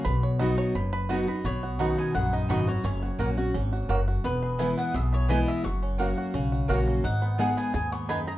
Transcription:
<<
  \new Staff \with { instrumentName = "Mandolin" } { \time 4/4 \key b \major \tempo 4 = 172 r1 | cis''4. gis''8 fis''8 dis''8 dis''8 cis''8 | cis''2.~ cis''8 r8 | b'4. fis''8 e''8 cis''8 dis''8 e''8 |
cis'''2.~ cis'''8 r8 | fis''4 fis''8 gis''8 gis''8 cis'''8 b''8 ais''8 | }
  \new Staff \with { instrumentName = "Mandolin" } { \time 4/4 \key b \major r4 <b fis' dis'' b''>16 r4. r16 <b fis' dis'' b''>16 r8. | r4 <dis' b' fis'' cis'''>16 r4. r16 <dis' b' fis'' cis'''>16 r8. | r4 <ais fis' cis'' fis''>16 r4. r16 <ais fis' cis'' fis''>16 r8. | r4 <b e' b' gis''>16 r4. r16 <b e' b' gis''>16 r8. |
r4 <ais fis' cis'' fis''>16 r4. r16 <ais fis' cis'' fis''>16 r8. | r4 <b gis' dis'' gis''>16 r4. r16 <b gis' dis'' gis''>16 r8. | }
  \new Staff \with { instrumentName = "Five-string banjo" } { \time 4/4 \key b \major << { b'8 cis''8 dis''8 cis''4 b'8 fis'4 | r1 | r1 | r1 |
r1 | r1 | } \\ { r2 b'4. b'8 | b8 fis'8 dis'8 b8 fis'8 dis'8 b'8 fis'8 | cis'8 fis'8 fis'8 fis'8 cis'8 fis'8 fis'8 fis'8 | b8 gis'8 e'8 b8 gis'8 e'8 b'8 gis'8 |
fis'8 cis'8 fis'8 fis'8 cis'8 fis'8 fis'8 cis'8 | dis'8 b8 gis'8 b8 gis'8 b8 dis'8 gis'8 | } >> }
  \new Staff \with { instrumentName = "Steel-string acoustic guitar" } { \time 4/4 \key b \major << { r4 <fis b dis' fis'>4 r4 <fis b dis' fis'>8 <dis' fis'>8 | r4 <b, dis cis' fis'>4 r4 <b, dis cis' fis'>8 <cis' fis'>8 | r4 <fis ais cis' fis'>8 <cis' fis'>8 r2 | r4 <e gis b e'>4 r4 <e gis b e'>4 |
r4 <fis ais cis' fis'>4 r4 <fis ais cis' fis'>4 | r4 <gis b dis' gis'>4 r2 | } \\ { b,2 fis,2 | b,2 fis,2 | fis,2 gis,4 fis,4 | e,2 b,2 |
fis,2 cis2 | gis,2 gis,4 fis,4 | } >> }
  \new Staff \with { instrumentName = "Upright bass" } { \clef bass \time 4/4 \key b \major b,,2 fis,,2 | b,,2 ais,,4 gis,,4 | fis,,4 ais,,4 gis,,4 fis,,4 | e,,2 b,,2 |
fis,,2 b,,4 ais,,4 | gis,,2 dis,2 | }
>>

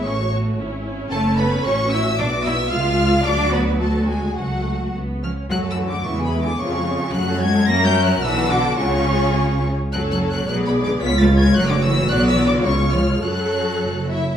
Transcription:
<<
  \new Staff \with { instrumentName = "Violin section" } { \time 2/4 \key a \major \tempo 4 = 110 cis'''8 r4. | \key fis \minor a''8 b''8 cis'''8 e'''8 | d'''8 e'''8 eis'''4 | d'''8 b''8 a''8 gis''8 |
fis''4 r8 eis'''8 | \tuplet 3/2 { fis'''8 e'''8 d'''8 cis'''8 b''8 d'''8 } | cis'''4 fis'''8 gis'''8 | \tuplet 3/2 { ais'''8 g'''8 fis'''8 } e'''8 d'''8 |
cis'''4. r8 | \tuplet 3/2 { fis'''8 fis'''8 fis'''8 fis'''8 b''8 d'''8 } | \tuplet 3/2 { b'''8 a'''8 gis'''8 } fis'''16 d'''16 e'''8 | \tuplet 3/2 { fis'''8 e'''8 d'''8 } cis'''8 eis'''8 |
fis'''4. e''8 | }
  \new Staff \with { instrumentName = "Violin section" } { \time 2/4 \key a \major << { cis''8 r4. | \key fis \minor a'8 b'8 cis''8 e''8 | d''8 e''8 eis''4 | d''8 b'8 a'8 gis'8 |
fis'4 r4 | cis''16 fis''16 cis''16 fis''16 e''16 gis''16 e''16 gis''16 | cis''16 eis''16 cis''16 eis''16 cis''16 fis''16 cis''16 fis''16 | e''4 fis''4 |
cis''4.~ cis''16 r16 | cis''4 d''4 | cis''2 | d''2 |
cis''4. e'8 | } \\ { r2 | r2 | r2 | r2 |
r2 | fis'16 a'16 fis'16 a'16 b'16 gis'16 b'16 gis'16 | eis'16 gis'16 eis'16 gis'16 fis'16 a'16 fis'16 a'16 | ais'4 b'8 a'8 |
gis'4.~ gis'16 r16 | a'4 b'4~ | b'4 cis''4 | d''4 cis''4 |
a'4. r8 | } >> }
  \new Staff \with { instrumentName = "Viola section" } { \time 2/4 \key a \major << { fis'4 e'4 | \key fis \minor a'4 fis'4 | fis'4 eis'4 | fis'4 fis'4 |
fis'4 b8 cis'8 | a'16 fis'16 a'16 fis'16 e'16 gis'16 e'16 gis'16 | gis'16 eis'16 gis'16 eis'16 fis'16 a'16 fis'16 a'16 | fis'4 fis'4 |
eis'4.~ eis'16 r16 | a'4 gis'4 | eis'4 fis'4 | fis'4 eis'4 |
a'4.~ a'16 r16 | } \\ { a8 a8 cis'8 cis'8~ | cis'2 | b4 gis4 | fis4 fis8 gis8 |
a4 r4 | fis16 a16 fis16 a16 gis16 b16 gis16 b16 | eis16 gis16 eis16 gis16 a16 cis'16 a16 cis'16 | cis'4 d'4 |
cis'4.~ cis'16 r16 | cis'4 gis4~ | gis4 a4 | b4 gis4 |
fis4.~ fis16 r16 | } >> }
  \new Staff \with { instrumentName = "Cello section" } { \clef bass \time 2/4 \key a \major cis'8 r4. | \key fis \minor a8 b8 cis'8 e'8 | d'8 e'8 eis'4 | d'8 b8 a8 gis8 |
fis4 r8 eis8 | \tuplet 3/2 { fis8 e8 d8 cis8 b,8 d8 } | cis4 fis8 gis8 | \tuplet 3/2 { ais8 g8 fis8 } e8 d8 |
cis4. r8 | \tuplet 3/2 { fis8 fis8 fis8 fis8 b,8 d8 } | \tuplet 3/2 { b8 a8 gis8 } fis16 d16 e8 | \tuplet 3/2 { fis8 e8 d8 } cis8 eis8 |
fis4. r8 | }
  \new Staff \with { instrumentName = "Double bass section" } { \clef bass \time 2/4 \key a \major a,,4 gis,,4 | \key fis \minor fis,,4 a,,4 | b,,4 cis,4 | d,2 |
cis,4 cis,8 r8 | fis,4 e,4 | eis,4 fis,4 | fis,4 b,,4 |
cis,4. r8 | fis,,4 b,,4 | cis,4 fis,,4 | b,,4 cis,4 |
fis,4 fis,,4 | }
>>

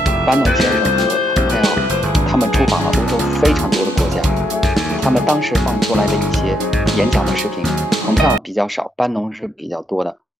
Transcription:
<<
  \new Staff \with { instrumentName = "Alto saxophone" } { \time 4/4 \key gis \phrygian \tempo 4 = 115 e''8. c''4~ c''16 c''8. b'8. c''16 gis'16~ | gis'4.~ gis'16 r2 r16 | r1 | r2. r8 dis''8 | }
  \new Staff \with { instrumentName = "Grand piano" } { \time 4/4 \key gis \phrygian << { r1 | r2. <eis' b'>8 <gis' cis''>16 <b' eis''>16~ | <b' eis''>16 r2. r8. | r1 | } \\ { <f a e' g'>8 <f a e' g'>8. <f a e' g'>8 <f a e' g'>8. <f a e' g'>8. <f a e' g'>8. | <fis b d' gis'>8 <fis b d' gis'>8. <fis b d' gis'>8 <fis b d' gis'>16 <eis b cis' gis'>8 <eis b cis' gis'>8. r8. | <fis a e' gis'>8 <fis a e' gis'>8. <fis a e' gis'>8 <fis a e' gis'>8. <fis a e' gis'>8. <fis a e' gis'>8. | <fis bis dis' gis'>8 <fis bis dis' gis'>8. <fis bis dis' gis'>8 <fis bis dis' gis'>8. <fis bis dis' gis'>8. <fis bis dis' gis'>8. | } >> }
  \new Staff \with { instrumentName = "Slap bass" } { \clef bass \time 4/4 \key gis \phrygian f,,8 r16 f,16 d,8 c,8 r8 b,,8 r16 c,16 fis,,16 g,,16 | gis,,8 r16 gis,16 gis,,8 b,,8 cis,8 dis,8 r8 eis,,8 | fis,,8 r16 fis,16 dis,8 cis,8 r8 b,,8 r16 cis,16 fis,,16 g,,16 | gis,,8 r16 gis,16 gis,,8 bis,,8 r8 dis,8 r8 bis,,8 | }
  \new DrumStaff \with { instrumentName = "Drums" } \drummode { \time 4/4 <hh bd>8 hh16 <hh bd>16 sn16 hh16 hh16 <hh sn>16 hh8 <hh bd>16 hh16 sn8 hh16 hh16 | <hh bd>8 hh16 <hh bd>16 sn16 hh16 <hh bd>16 <hh sn>16 hh16 hh16 <hh bd sn>16 hh16 sn16 hh16 <hh bd sn>16 hh16 | <hh bd>16 hh16 hh16 <hh bd sn>16 sn16 hh16 hh16 hh16 hh8 <hh bd sn>16 hh16 sn16 hh16 <hh sn>16 hh16 | <hh bd>8 hh16 <hh bd>16 sn8 <hh bd>16 <hh sn>16 hh8 <hh sn>16 hh16 sn8 <hh bd>16 hh16 | }
>>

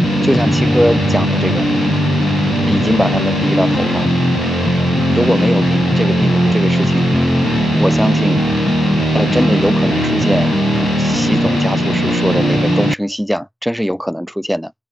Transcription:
\new Staff \with { instrumentName = "Distorted electric guitar" } { \clef bass \time 3/4 \key g \minor \tempo 4 = 97 <g, d g bes d'>8 <g, d g bes d'>8 <g, d g bes d'>8 <g, d g bes d'>8 <g, d g bes d'>8 <g, d g bes d'>8 | <g, d g bes d'>8 <g, d g bes d'>8 <g, d g bes d'>8 <g, d g bes d'>8 <g, d g bes d'>8 <g, d g bes d'>8 | <f, c f a c'>8 <f, c f a c'>8 <f, c f a c'>8 <f, c f a c'>8 <f, c f a c'>8 <f, c f a c'>8 | <f, c f a c'>8 <f, c f a c'>8 <f, c f a c'>8 <f, c f a c'>8 <f, c f a c'>8 <f, c f a c'>8 |
<ees g bes ees'>8 <ees g bes ees'>8 <ees g bes ees'>8 <ees g bes ees'>8 <ees g bes ees'>8 <ees g bes ees'>8 | <ees g bes ees'>8 <ees g bes ees'>8 <ees g bes ees'>8 <ees g bes ees'>8 <ees g bes ees'>8 <ees g bes ees'>8 | <d f bes d'>8 <d f bes d'>8 <d f bes d'>8 <d f bes d'>8 <d f bes d'>8 <d f bes d'>8 | }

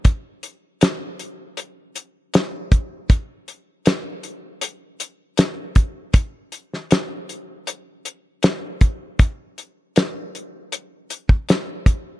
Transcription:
\new DrumStaff \with { instrumentName = "Drums" } \drummode { \time 4/4 \tempo 4 = 79 <hh bd>8 hh8 <hh sn>8 hh8 hh8 hh8 <hh sn>8 <hh bd>8 | <hh bd>8 hh8 <hh sn>8 hh8 hh8 hh8 <hh sn>8 <hh bd>8 | <hh bd>8 hh16 sn16 <hh sn>8 hh8 hh8 hh8 <hh sn>8 <hh bd>8 | <hh bd>8 hh8 <hh sn>8 hh8 hh8 hh16 bd16 <hh sn>8 <hh bd>8 | }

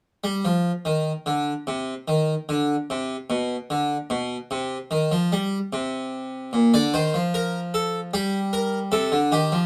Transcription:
\new Staff \with { instrumentName = "Harpsichord" } { \clef bass \time 4/4 \key bes \mixolydian \tempo 4 = 74 << { r16 g16 f8 ees8 d8 c8 ees8 d8 c8 | b,8 d8 b,8 c8 ees16 f16 g8 c4 | r16 d''16 c''8 bes'8 a'8 g'8 bes'8 a'8 g'8 | } \\ { r1 | r1 | bes,16 d16 ees16 f4~ f16 g4 c16 d16 ees16 f16 | } >> }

